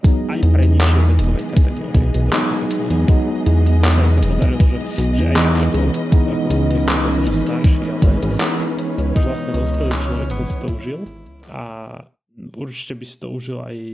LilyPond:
<<
  \new Staff \with { instrumentName = "String section" } { \time 4/4 \key e \major \tempo 4 = 79 << { dis''1~ | dis''1~ | dis''2.~ dis''8 cis''8~ | cis''1 | } \\ { <e b gis'>1~ | <e b gis'>2.~ <e b gis'>8 <e cis' b'>8~ | <e cis' b'>1~ | <e cis' b'>1 | } >> }
  \new Staff \with { instrumentName = "Tenor saxophone" } { \time 4/4 \key e \major r1 | r1 | r1 | dis'4 cis'8 b8 e'4. r8 | }
  \new Staff \with { instrumentName = "Tine electric piano" } { \time 4/4 \key e \major <fis gis b dis'>2. <fis gis b dis'>4 | <fis gis b dis'>2. <e gis b dis'>4 | <e gis b dis'>2. <e gis b dis'>4 | <e gis b dis''>2. <e gis b dis''>4 | }
  \new Staff \with { instrumentName = "Analog synth bass" } { \clef bass \time 4/4 \key e \major r8 e,4 e,,16 r8. b,,16 b,,16 r8. e,16 | r8 e,4 e,,16 r8. b,,16 e,8. cis,16 r16 | r8 cis,4 gis,,16 r8. gis,,16 gis,,16 r8. cis,16 | r8 cis,4 gis,,16 r8. gis,,16 cis,8. gis,,16 r16 | }
  \new DrumStaff \with { instrumentName = "Drums" } \drummode { \time 4/4 <hh bd>8 hh16 hh16 <hc hh>16 hh16 hh16 hh16 <hh bd>16 hh16 <hh bd>16 hh16 <hc hh>8 hh16 hh16 | <hh bd>8 hh16 hh16 <hc hh>16 hh16 hh16 <hh bd>16 <hh bd>16 hh16 hh16 hh16 <hc hh>16 hc16 hh16 hh16 | <hh bd>8 hh16 hh16 <hc hh>16 hh16 hh16 hh16 <hh bd>16 hh16 <hh bd>16 hh16 <hc hh>8 hh16 hh16 | <hh bd>16 hh16 hh16 hh16 <hc hh>16 hh16 hh16 <hh bd>16 <hh bd>16 hh16 hh16 hh16 <hc hh>16 <hc hh>16 hh16 hh16 | }
>>